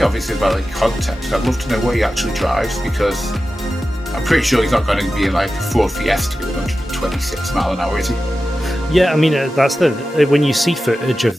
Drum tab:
HH |xxoxxxoxxxo-xxox|xxoxxxoxxxoxxxox|xxoxxxoxxxoxxxox|xxoxxxoxxooxxxox|
SH |xxxxx-xxxxxxxxxx|xxxxx-xxxxxxxxxx|xxxxx-xxxxxxxxxx|xxxxxxxxxxxxxxxx|
CP |----x-------x---|----x-------x---|----x-------x---|----x-------x---|
SD |----------------|----------------|----------------|----------------|
BD |o---o---o---o---|o---o---o---o---|o---o---o---o---|o---o---o---o---|

HH |----------------|----------------|
SH |----------------|----------------|
CP |----------------|----------------|
SD |o---------------|----------------|
BD |o---------------|----------------|